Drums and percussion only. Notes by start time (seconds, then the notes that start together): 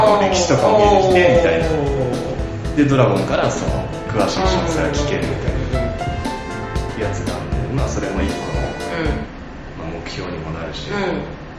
0.06 snare, closed hi-hat, tambourine
0.32 closed hi-hat
0.58 closed hi-hat, tambourine
0.84 kick, closed hi-hat
1.10 snare, closed hi-hat, tambourine
1.35 kick, closed hi-hat
1.61 kick, closed hi-hat, tambourine
1.86 kick, closed hi-hat
2.00 closed hi-hat
2.13 snare, closed hi-hat, tambourine
2.39 kick, closed hi-hat
2.65 kick, closed hi-hat, tambourine
2.78 snare, closed hi-hat
2.90 closed hi-hat
3.16 snare, tambourine
3.43 snare
3.56 snare
3.67 kick, closed hi-hat, tambourine
3.93 closed hi-hat
4.19 snare, closed hi-hat, tambourine
4.32 closed hi-hat
4.45 kick, closed hi-hat
4.71 closed hi-hat, tambourine
4.84 closed hi-hat
4.96 kick, snare, closed hi-hat
5.22 snare, closed hi-hat, tambourine
5.48 kick, closed hi-hat
5.73 kick, closed hi-hat, tambourine
5.99 closed hi-hat
6.25 snare, closed hi-hat, tambourine
6.37 closed hi-hat
6.51 closed hi-hat
6.76 kick, closed hi-hat, tambourine
6.89 snare, closed hi-hat
7.01 snare, closed hi-hat
7.27 snare, closed hi-hat, tambourine
7.52 kick, closed hi-hat
7.78 kick, closed hi-hat, tambourine
8.03 closed hi-hat
8.29 snare, closed hi-hat, tambourine
8.41 closed hi-hat
8.54 kick, closed hi-hat
8.80 closed hi-hat, tambourine
9.05 kick, snare, closed hi-hat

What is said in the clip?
過去の歴史とかも見えてきてみたいな。でドラゴンからその詳しい詳細が聞けるみたいなやつがあるんで、まあ、それも一個の、まあ、目標にもなるし、うんうん